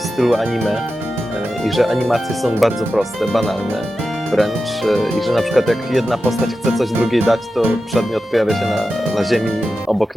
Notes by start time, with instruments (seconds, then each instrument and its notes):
Already playing: nylon-string guitar F3 A3 D4, soprano saxophone A5
0.04 nylon-string guitar F2 F3, cavaquinho A4 D5 F5 A#5, pandeiro
0.19 nylon-string guitar F3 A3 D4, cavaquinho D5 F5 A#5, pandeiro
0.32 soprano saxophone G5, pandeiro
0.45 nylon-string guitar D3, cavaquinho D5 F5 A#5, pandeiro
0.60 nylon-string guitar D#3 A#3 F4 G4, cavaquinho F4 G4 D#5 F5, pandeiro
0.74 cavaquinho G4 D#5 F5, pandeiro
0.88 soprano saxophone D#5, muted cavaquinho stroke, pandeiro
1.00 nylon-string guitar A#3 F4 G4, cavaquinho G4 D#5 F5, pandeiro
1.17 nylon-string guitar A#2, pandeiro
1.31 nylon-string guitar A#3 F4 G4, cavaquinho G4 D#5 F5, pandeiro
1.44 cavaquinho F4 G4 D#5 F5, soprano saxophone F5, pandeiro
1.58 nylon-string guitar D#3 C4 F4 A4, pandeiro
1.73 nylon-string guitar F3, cavaquinho F4 A4 C5 F5, soprano saxophone A5, pandeiro
1.88 cavaquinho A4 C5 F5, pandeiro
2.00 nylon-string guitar C4 F4 A4, muted cavaquinho stroke, pandeiro
2.14 nylon-string guitar C3, cavaquinho A4 C5 F5, soprano saxophone G5, pandeiro
2.29 nylon-string guitar C3, cavaquinho F4 A4 C5 F5, pandeiro
2.44 nylon-string guitar C4 F4 A4, cavaquinho A4 C5 F5, pandeiro
2.57 pandeiro
2.70 nylon-string guitar F3 A#3 D4, cavaquinho A4 C5 F5, pandeiro
2.86 nylon-string guitar G2 G3, cavaquinho G4 A#4 D5 F5, pandeiro
3.01 cavaquinho A#4 D5 F5, pandeiro
3.13 soprano saxophone C5, muted cavaquinho stroke, pandeiro
3.27 nylon-string guitar F3 A#3 D4, cavaquinho A#4 D5 F5, pandeiro
3.43 nylon-string guitar D3, pandeiro
3.57 nylon-string guitar F3 A#3 D4, cavaquinho A#4 D5 F5, pandeiro
3.70 cavaquinho G4 A#4 D5 F5, soprano saxophone D5, pandeiro
3.83 nylon-string guitar G3, pandeiro
3.98 nylon-string guitar D#3 A#3 D4 G4, cavaquinho D4 G4 D5 D#5, soprano saxophone F5, pandeiro
4.14 cavaquinho G4 D5 D#5, pandeiro
4.26 nylon-string guitar A#3 D4 G4, muted cavaquinho stroke, pandeiro
4.38 nylon-string guitar A#2, cavaquinho G4 D5 D#5, soprano saxophone D#5, pandeiro
4.54 nylon-string guitar A#2, cavaquinho D4 G4 D5 D#5, pandeiro
4.69 nylon-string guitar A#3 D4 G4, cavaquinho G4 D5 D#5, pandeiro
4.81 soprano saxophone C5, pandeiro
4.95 nylon-string guitar D#3 A3 C4, cavaquinho G4 D5 D#5, pandeiro
5.11 nylon-string guitar F2 F3, cavaquinho D#4 A4 C5 F5, pandeiro
5.26 cavaquinho A4 C5 F5, pandeiro
5.37 soprano saxophone D5, muted cavaquinho stroke, pandeiro
5.51 nylon-string guitar D#3 A3 C4, cavaquinho A4 C5 F5, pandeiro
5.66 nylon-string guitar C3, soprano saxophone C5, pandeiro
5.81 nylon-string guitar D#3 A3 C4, cavaquinho A4 C5 F5, pandeiro
5.93 cavaquinho D#4 A4 C5 F5, soprano saxophone A#4, pandeiro
6.08 nylon-string guitar F3, pandeiro
6.23 nylon-string guitar A#2 F3 A3 A#3, cavaquinho A#4 D5 F5, pandeiro
6.37 nylon-string guitar A#2 F3 A3 A#3, cavaquinho A#4 D5 F5, pandeiro
6.63 nylon-string guitar A#2 F3 A3 A#3, cavaquinho A#4 D5 F5, pandeiro
6.93 nylon-string guitar A#2 F3 A3 A#3, cavaquinho A#4 D5 F5, pandeiro
7.19 nylon-string guitar A#2 F3 A3 A#3, cavaquinho A#4 D5 F5, pandeiro
7.63 nylon-string guitar A#2 F3 A3 A#3, cavaquinho A#4 D5 F5, pandeiro
7.91 nylon-string guitar A#2 F3 A3 A#3, cavaquinho A#4 D5 F5, soprano saxophone C5, pandeiro
8.34 soprano saxophone D5
8.49 nylon-string guitar G2 F3 A#3 D4, cavaquinho G4 A#4 D5 F5, soprano saxophone F5, pandeiro
8.64 cavaquinho A#4 D5 F5, pandeiro
8.76 muted cavaquinho stroke, pandeiro
8.89 nylon-string guitar F3 A#3, cavaquinho A#4 D5 F5, soprano saxophone D#5, pandeiro
9.05 nylon-string guitar D3 G3, cavaquinho G4 A#4 D5 F5, pandeiro
9.20 cavaquinho A#4 D5 F5, pandeiro
9.33 nylon-string guitar F3 A#3 D4, soprano saxophone D5, pandeiro
9.45 cavaquinho A#4 D5 F5, pandeiro
9.62 nylon-string guitar G2 G3 C4 D#4, cavaquinho D#4 G4 C5 D#5, soprano saxophone C5, pandeiro
9.76 nylon-string guitar G2, cavaquinho G4 C5 D#5, pandeiro